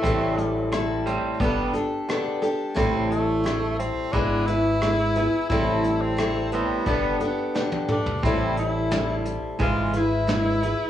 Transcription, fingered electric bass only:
X:1
M:4/4
L:1/8
Q:1/4=88
K:Am
V:1 name="Fingered electric bass" clef=bass
A,,,4 G,,, z3 | A,,,4 ^G,,,4 | A,,,4 G,,, z3 | A,,,4 ^G,,,4 |]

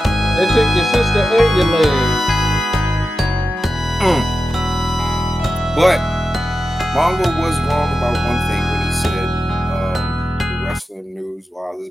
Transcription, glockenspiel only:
X:1
M:4/4
L:1/8
Q:1/4=67
K:E
V:1 name="Glockenspiel"
f' e' f'2 f' g'2 g' | f'2 e'2 e' f' f' e' | e'2 f'2 e'2 f' f' |]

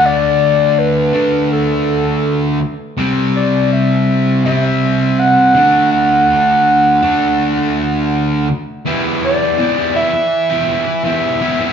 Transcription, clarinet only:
X:1
M:4/4
L:1/8
Q:1/4=82
K:Em
V:1 name="Clarinet"
d2 B2 A3 z | z d e2 e2 f2 | f6 z2 | z d2 e3 e2 |]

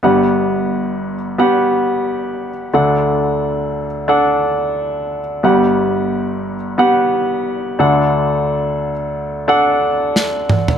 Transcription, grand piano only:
X:1
M:4/4
L:1/8
Q:"Swing 16ths" 1/4=89
K:G
V:1 name="Grand piano"
[B,Gf]3 z [B,Gf]3 z | [DAf]3 z [DAf]3 z | [B,Gf]3 z [B,Gf]3 [DAf]- | [DAf]2 z2 [DAf]3 z |]
V:2 name="Grand piano" clef=bass
[G,,,G,,]8 | [D,,D,]8 | [G,,,G,,]6- [G,,,G,,] [D,,D,]- | [D,,D,]6- [D,,D,] z |]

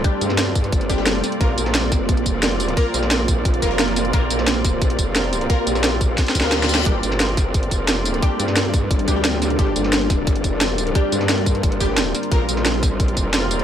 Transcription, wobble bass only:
X:1
M:4/4
L:1/8
Q:1/4=176
K:Gm
V:1 name="Wobble bass" clef=bass
z G,,3 G,,,3 z | B,,, B,,,3 B,,, F,,,3 | z B,,,3 B,,, F,,,3 | B,,, B,,,3 B,,, F,,,3 |
z B,,,3 z D,,3 | G,,, G,,,3 G,,, F,,,3 | z G,,3 G,,, D,,3 | G,,, G,,,3 G,,, F,,,3 |
z G,,3 G,,,3 z | B,,, B,,,3 B,,, F,,,3 |]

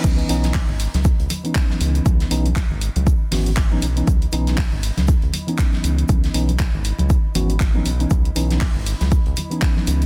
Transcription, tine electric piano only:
X:1
M:4/4
L:1/16
Q:"Swing 16ths" 1/4=119
K:C#m
V:1 name="Tine electric piano"
[E,B,CD]2 [E,B,CD]2 z6 z [E,B,CD]4- [E,B,CD]- | [E,B,CD]2 [E,B,CD] z6 z [E,B,CF] z2 [E,B,CD] z [E,B,CD] | z2 [E,B,CD]2 z6 z [E,B,CD]4- [E,B,CD]- | [E,B,CD]2 [E,B,CD] z6 z [E,B,CF] z2 [E,B,CD] z [E,B,CD] |
z2 [E,B,CD]2 z6 z [E,B,CD]4- [E,B,CD] |]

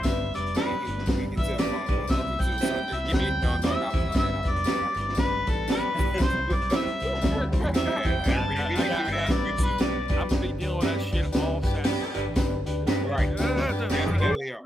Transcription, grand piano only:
X:1
M:4/4
L:1/8
Q:"Swing" 1/4=117
K:Gmix
V:1 name="Grand piano"
[G,B,DB] [G,B,DB] [G,B,DB] [G,B,DB] [G,B,DB] [G,B,DB] [G,B,DB] [G,B,DB] | [G,CEc] [G,CEc] [G,CEc] [G,CEc] [G,CEc] [G,CEc] [G,CEc] [G,CEc] | [G,B,DB] [G,B,DB] [G,B,DB] [G,B,DE] [G,B,DB] [G,B,DB] [G,B,DB] [G,B,DB] | [G,CEc] [G,CEc] [G,CEc] [G,CEc] [G,CEd] [G,CEc] [G,CEc] [G,CEc] |
[G,B,DB] [G,B,DB] [G,B,DB] [G,B,DB] [G,B,DB] [G,B,DB] [G,B,DB] [G,B,DB] | [DGB] [DGB] [DGB] [DGB] [DGB] [DGB] [DGB] [DGB] | [DGB] [DGB] [DGB] [DGB] [DGB] [DGB] [DGB] [DGB] |]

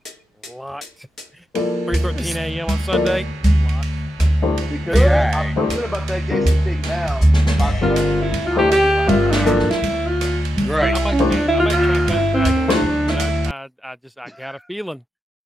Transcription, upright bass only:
X:1
M:4/4
L:1/8
Q:"Swing" 1/4=160
K:Gdor
V:1 name="Upright bass" clef=bass
z8 | z2 D,,3 z D,,2- | D,, z D,,3 z D,,2- | D,, z D,,3 z D,,2- |
D,, z D,,3 z D,,2 | G,,,4 D,,4 | G,,,3 z D,,4 | C,,4 D,,4 |
G,,,2 D,,2 D,,4 |]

